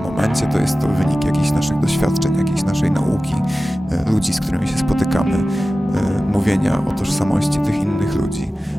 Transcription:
0.00 0.34 A3 medium
0.30 1.08 C4 medium
0.30 darbuka tek medium
0.68 darbuka ka soft
1.04 1.81 D4 loud
1.04 darbuka dum loud
1.83 2.59 E4 medium
2.39 darbuka ka soft
2.58 2.95 D4 medium
2.58 darbuka dum medium
2.78 darbuka ka soft
2.94 3.33 C4 medium
2.94 darbuka tek medium
3.32 3.80 B3 medium
3.32 darbuka tek medium
3.51 darbuka ka soft
3.70 darbuka ka soft
4.07 5.59 C4 loud
4.07 darbuka dum loud
4.84 darbuka ka soft
5.22 darbuka ka soft
5.40 darbuka ka soft
5.58 6.37 B3 medium
5.58 darbuka dum medium
5.97 darbuka tek medium
6.34 7.12 C4 medium
6.34 darbuka tek soft
6.53 darbuka ka medium
6.72 darbuka tek medium
6.91 darbuka ka medium
7.10 7.84 D4 loud
7.10 darbuka dum medium
7.85 8.29 E4 medium

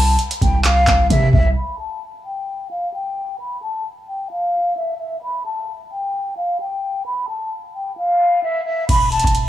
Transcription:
0.00 0.17 C2 loud
0.00 0.17 A5 medium
0.19 closed hi-hat medium
0.31 closed hi-hat medium
0.42 0.86 C2 loud
0.42 0.63 G5 medium
0.42 kick loud
0.42 closed hi-hat medium
0.64 1.08 F5 medium
0.64 clap loud
0.64 closed hi-hat medium
0.87 1.09 C2 loud
0.87 kick loud
0.87 clap medium
0.87 closed hi-hat medium
1.10 1.32 C3 loud
1.10 1.31 E5 medium
1.10 kick medium
1.10 closed hi-hat medium
1.33 1.55 C2 loud
1.33 1.54 E5 medium
1.33 kick loud
1.56 1.77 B5 loud
1.79 2.00 A5 medium
2.25 2.68 G5 medium
2.71 2.92 F5 medium
2.93 3.37 G5 medium
3.40 3.60 B5 medium
3.62 3.83 A5 medium
4.08 4.29 G5 medium
4.31 4.74 F5 medium
4.77 4.98 E5 medium
5.00 5.21 E5 medium
5.22 5.43 B5 loud
5.46 5.67 A5 medium
5.91 6.34 G5 medium
6.37 6.58 F5 medium
6.60 7.03 G5 medium
7.06 7.27 B5 loud
7.29 7.50 A5 medium
7.74 7.95 G5 medium
7.97 8.40 F5 medium
8.43 8.64 E5 medium
8.66 8.87 E5 medium
8.89 9.23 E1 loud
8.89 9.10 B5 loud
8.89 kick loud
8.89 closed hi-hat medium
8.89 crash loud
9.12 9.33 A5 medium
9.12 closed hi-hat soft
9.20 closed hi-hat medium
9.24 9.48 E1 loud
9.24 kick loud
9.24 closed hi-hat medium
9.35 closed hi-hat medium

